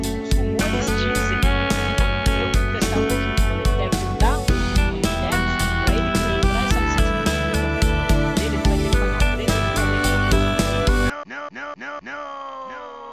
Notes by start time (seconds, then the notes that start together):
Already playing: F#1 A3 C#4 F#4 A4
0.04 A3, closed hi-hat
0.31 F#1 A3, kick, closed hi-hat
0.59 F#1 A3 F#4, snare, closed hi-hat
0.72 A3 C#4 F#4 B4
0.81 C#4
0.86 F#1 A3 B3 C#4 F#4 A4, closed hi-hat
1.15 F#1 C#4, closed hi-hat
1.43 F#1 C#4 F#4, kick, closed hi-hat
1.70 F#1 A3, snare, closed hi-hat
1.98 F#1 C#4, kick, closed hi-hat
2.26 F#1 A3 C#4 F#4 A4, kick, closed hi-hat
2.54 F#1 A3 B3, kick, closed hi-hat
2.81 F#1 A3 F#4, snare, closed hi-hat
2.95 A3 C#4 F#4 A4
3.09 F#1 A3 C#4 F#4 B4, closed hi-hat
3.37 F#1 C#4, kick, closed hi-hat
3.65 F#1 F#4 C#6, kick, closed hi-hat
3.92 F#1 A3 F#5, snare, closed hi-hat
4.20 F#1 C#4, kick, open hi-hat
4.48 E1 E3 G3 B3 E4 G4 B4 E5 B5, kick, crash
4.76 B3 D4, kick, closed hi-hat
5.04 E1 E4 G4, snare, closed hi-hat
5.32 E1 E4 F#4, closed hi-hat
5.59 E1 G4, closed hi-hat
5.87 E2 G3 B3 E4 G4, kick, closed hi-hat
6.15 E1 B3, snare, closed hi-hat
6.42 E1 G3 B3 E4 G4, kick, open hi-hat
6.70 D2 D3 E3 A3 D4 E4 A4 D5 D6, kick, closed hi-hat
6.98 A3 E4, kick, closed hi-hat
7.26 D2 E4 A4, snare, closed hi-hat
7.54 D2 D4 E4, closed hi-hat
7.82 D2 A4, kick, closed hi-hat
8.09 D3 A3 D4 E4 A4, kick, closed hi-hat
8.37 D2 A3 E5, snare, closed hi-hat
8.64 D2 A3 D4 E4 G4 A5, kick, open hi-hat
8.79 E4
8.92 G1 G2 B3 D4 G4 B4 D6, kick, closed hi-hat
9.20 B3 D4, kick, closed hi-hat
9.48 G1 E4 G4, snare, closed hi-hat
9.76 G1 D4 F#4, closed hi-hat
10.04 G1 G4, closed hi-hat
10.31 G2 B3 D4 E4 G4 B4, kick, closed hi-hat
10.59 G1 B3, snare, closed hi-hat
10.87 G1 B3 D4 F#4 G4 B4, kick, open hi-hat